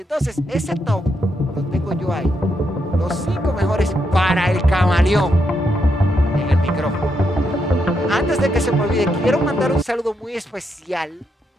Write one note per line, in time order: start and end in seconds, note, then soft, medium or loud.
0.21 0.25 D2 medium
0.21 9.83 D3 medium
0.21 9.83 D4 medium
0.21 9.83 D5 medium
0.38 0.46 D3 medium
0.55 0.67 F2 medium
0.72 0.84 F3 medium
0.89 1.01 A2 medium
0.89 9.83 F3 medium
1.06 1.11 D2 medium
1.23 1.35 G2 medium
1.23 9.83 A4 medium
1.40 1.45 D2 medium
1.50 9.83 F4 medium
1.57 1.65 D3 medium
1.62 9.83 A3 medium
1.74 1.86 F2 medium
1.91 2.03 F3 medium
2.08 2.20 A2 medium
2.25 2.30 D2 medium
2.42 2.54 G2 medium
2.59 2.64 D2 medium
2.76 2.84 D3 medium
2.93 3.05 F2 medium
3.10 3.22 F3 medium
3.27 3.39 A2 medium
3.44 3.49 D2 medium
3.62 3.73 G2 medium
3.79 3.83 D2 medium
3.96 4.04 D3 medium
4.13 4.25 F2 medium
4.30 4.42 F3 medium
4.47 4.59 A2 medium
4.64 4.69 D2 loud
4.81 4.93 G2 medium
4.98 5.03 D2 medium
5.15 5.23 D3 medium
5.32 5.44 F2 medium
5.49 5.61 F3 medium
5.66 5.78 A2 medium
5.83 5.88 D2 medium
6.00 6.12 G2 medium
6.17 6.22 D2 medium
6.34 6.42 D3 medium
6.51 6.63 F2 medium
6.68 6.80 F3 medium
6.85 6.97 A2 medium
7.02 7.07 D2 loud
7.19 7.31 G2 medium
7.36 7.41 D2 medium
7.54 7.61 D3 medium
7.70 7.82 F2 medium
7.87 7.99 F3 medium
8.04 8.16 A2 medium
8.21 8.26 D2 medium
8.39 8.51 G2 medium
8.56 8.60 D2 medium
8.73 8.81 D3 medium
8.90 9.02 F2 medium
9.07 9.19 F3 medium
9.24 9.36 A2 medium
9.41 9.46 D2 medium
9.58 9.70 G2 medium
9.75 9.80 D2 medium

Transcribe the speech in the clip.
Entonces, ese top lo tengo yo ahí. Los cinco mejores para el camaleón en el micrófono. Eh, antes de que se me olvide, quiero mandar un saludo muy especial,